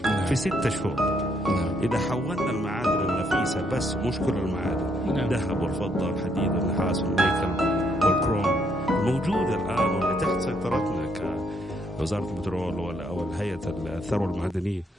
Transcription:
<<
  \new Staff \with { instrumentName = "Grand piano" } { \time 4/4 \key cis \minor \tempo 4 = 66 <gis'' e''' gis'''>8 <e'' e'''>8 <dis'' dis'''>8 <cis'' cis'''>8 <b' b''>8 <cis'' cis'''>8 <dis'' dis'''>16 <e'' e'''>16 <fis'' cis''' fis'''>8~ | <fis'' cis''' fis'''>2.~ <fis'' cis''' fis'''>8 r8 | <gis'' e''' gis'''>8 <e'' e'''>8 <dis'' dis'''>8 <cis'' cis'''>8 <b' b''>8 <a' a''>8 <cis'' cis'''>16 <dis'' dis'''>16 <cis'' cis'''>8 | <bis' gis'' bis''>2.~ <bis' gis'' bis''>8 r8 | }
  \new Staff \with { instrumentName = "Grand piano" } { \clef bass \time 4/4 \key cis \minor <cis,, cis,>8 <e gis cis'>8 <cis,, cis,>8 <e gis cis'>8 <cis,, cis,>8 <e gis cis'>8 <cis,, cis,>8 <e gis cis'>8 | <cis,, cis,>8 <fis a cis'>8 <cis,, cis,>8 <fis a cis'>8 <cis,, cis,>8 <fis a cis'>8 <cis,, cis,>8 <fis a cis'>8 | <cis,, cis,>8 <e cis' e'>8 <cis,, cis,>8 <e cis' e'>8 <fis,, fis,>8 <a cis' fis'>8 <fis,, fis,>8 <a cis' fis'>8 | <gis,, gis,>8 <gis bis dis'>8 <gis,, gis,>8 <gis bis dis'>8 <gis,, gis,>8 <gis bis dis'>8 <gis,, gis,>8 <gis bis dis'>8 | }
>>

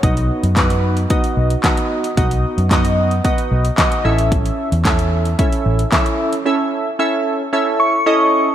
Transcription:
<<
  \new Staff \with { instrumentName = "Soft synth lead" } { \time 4/4 \key a \lydian \tempo 4 = 112 r1 | r1 | r1 | r2 r8 cis'''4. | }
  \new Staff \with { instrumentName = "Synth keys" } { \time 4/4 \key a \lydian <b dis' fis' dis''>4 <b dis' fis' b'>4 <b dis' fis' dis''>4 <b dis' fis' dis''>4 | <b dis' fis' dis''>4 <b dis' fis' dis''>4 <b dis' fis' dis''>4 <b dis' fis' dis''>8 <cis' e' a' e''>8~ | <cis' e' a' e''>8 r8 <cis' e' a' e''>4 <cis' e' a' e''>4 <cis' e' a' e''>4 | <cis' e' a' e''>4 <cis' e' a' e''>4 <cis' e' a' e''>4 <cis' e' a' dis''>4 | }
  \new Staff \with { instrumentName = "Fingered electric bass" } { \clef bass \time 4/4 \key a \lydian b,,8. fis,4.~ fis,16 b,,8 r4 | b,,8. fis,4.~ fis,16 b,,8 r8 a,,8~ | a,,8. e,4.~ e,16 a,,8 r4 | r1 | }
  \new DrumStaff \with { instrumentName = "Drums" } \drummode { \time 4/4 <hh bd>16 hh8 hh16 <hc hh bd sn>16 hh8 hh16 <hh bd>16 hh8 hh16 <hc hh bd sn>16 hh8 hh16 | <hh bd>16 hh8 hh16 <hc hh bd sn>16 hh8 hh16 <hh bd>16 hh8 hh16 <hc hh bd sn>16 hh8 hh16 | <hh bd>16 hh8 hh16 <hc hh bd sn>16 hh8 hh16 <hh bd>16 hh8 hh16 <hc hh bd sn>16 hh8 hh16 | r4 r4 r4 r4 | }
>>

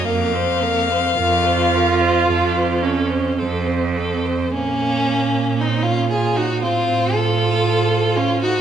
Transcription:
<<
  \new Staff \with { instrumentName = "Violin" } { \time 4/4 \key bes \minor \tempo 4 = 55 f''2. r4 | f''4 des''4 c''4 c''4 | }
  \new Staff \with { instrumentName = "Violin" } { \time 4/4 \key bes \minor bes'16 c''16 bes'16 c''16 bes'16 c''16 bes'16 c''16 a'16 c''16 a'16 c''16 a'16 c''16 a'16 c''16 | des'4 ees'16 f'16 aes'16 ges'16 f'8 a'4 f'16 ges'16 | }
  \new Staff \with { instrumentName = "Viola" } { \time 4/4 \key bes \minor bes16 c'16 bes16 c'16 f'4. des'8 c'4 | bes4 c'16 des'16 f'16 ees'16 c'8 f'4 des'16 ees'16 | }
  \new Staff \with { instrumentName = "Cello" } { \clef bass \time 4/4 \key bes \minor f,4 f,4 f,4 f,4 | bes,2 a,2 | }
>>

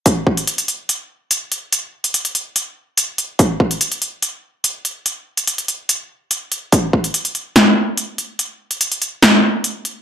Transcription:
\new DrumStaff \with { instrumentName = "Drums" } \drummode { \time 4/4 \tempo 4 = 144 <hh bd>8 bd16 hh16 hh16 hh16 hh8 hh4 hh8 hh8 | hh8. hh16 hh16 hh16 hh8 hh4 hh8 hh8 | <hh bd>8 bd16 hh16 hh16 hh16 hh8 hh4 hh8 hh8 | hh8. hh16 hh16 hh16 hh8 hh4 hh8 hh8 |
<hh bd>8 bd16 hh16 hh16 hh16 hh8 <hh sn>4 hh8 hh8 | hh8. hh16 hh16 hh16 hh8 <hh sn>4 hh8 hh8 | }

